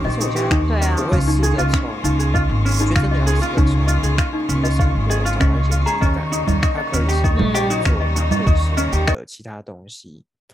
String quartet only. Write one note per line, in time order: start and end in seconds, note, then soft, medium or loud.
0.00 1.08 D#3 medium
0.00 5.98 A#3 medium
0.00 1.10 C4 medium
0.00 1.08 G4 medium
1.12 9.15 C#3 medium
1.12 5.98 G#3 medium
1.12 5.98 F4 medium
6.01 9.15 G3 medium
6.01 9.15 A#3 medium
6.01 9.15 D#4 medium